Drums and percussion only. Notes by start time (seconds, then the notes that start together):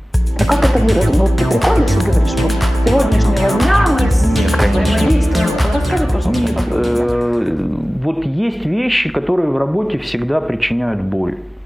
0.14 kick, cross-stick, closed hi-hat, shaker
0.26 closed hi-hat, shaker
0.39 snare, open hi-hat
0.52 finger snap, cross-stick, snare, closed hi-hat, shaker
0.64 kick, clap, closed hi-hat, shaker
0.76 closed hi-hat, shaker
0.89 cross-stick, snare, open hi-hat
1.01 closed hi-hat, shaker
1.13 kick, snare, closed hi-hat, shaker
1.26 cross-stick, closed hi-hat, shaker
1.38 finger snap, snare, open hi-hat
1.51 closed hi-hat, shaker
1.62 kick, cross-stick, clap, closed hi-hat, shaker
1.75 closed hi-hat, shaker
1.88 open hi-hat
2.00 finger snap, kick, cross-stick, closed hi-hat, shaker
2.13 kick, closed hi-hat, shaker
2.25 closed hi-hat, shaker
2.37 cross-stick, snare, open hi-hat
2.49 finger snap, snare, closed hi-hat, shaker
2.62 kick, clap, closed hi-hat, shaker
2.75 cross-stick, closed hi-hat, shaker
2.87 snare, open hi-hat
3.00 closed hi-hat, shaker
3.12 kick, cross-stick, snare, closed hi-hat, shaker
3.24 open hi-hat, shaker
3.37 finger snap, snare, open hi-hat
3.49 cross-stick, closed hi-hat, shaker
3.61 kick, clap, closed hi-hat, shaker
3.74 closed hi-hat, shaker
3.86 cross-stick, open hi-hat
3.98 finger snap, kick, closed hi-hat, shaker
4.11 kick, closed hi-hat, shaker
4.24 cross-stick, closed hi-hat, shaker
4.36 snare, open hi-hat
4.48 finger snap, snare, closed hi-hat, shaker
4.60 kick, cross-stick, clap, closed hi-hat, shaker
4.73 closed hi-hat, shaker
4.85 snare, open hi-hat
4.98 cross-stick, closed hi-hat, shaker
5.10 kick, snare, closed hi-hat, shaker
5.23 closed hi-hat, shaker
5.35 finger snap, cross-stick, snare, open hi-hat
5.47 closed hi-hat, shaker
5.60 kick, clap, closed hi-hat, shaker
5.72 cross-stick, closed hi-hat, shaker
5.85 open hi-hat
5.97 finger snap, kick, closed hi-hat, shaker
6.09 kick, cross-stick, closed hi-hat, shaker
6.22 closed hi-hat, shaker
6.34 snare, open hi-hat
6.47 finger snap, cross-stick, snare, closed hi-hat, shaker
6.59 kick, clap, closed hi-hat, shaker
6.71 closed hi-hat, shaker
6.84 cross-stick, snare, open hi-hat
6.95 closed hi-hat, shaker
7.09 kick, snare, closed hi-hat, shaker
7.21 cross-stick, open hi-hat, shaker
7.33 finger snap, snare, open hi-hat
7.46 closed hi-hat, shaker
7.58 kick, cross-stick, clap, closed hi-hat, shaker
7.70 closed hi-hat, shaker
7.83 open hi-hat
7.95 finger snap, kick, cross-stick, closed hi-hat, shaker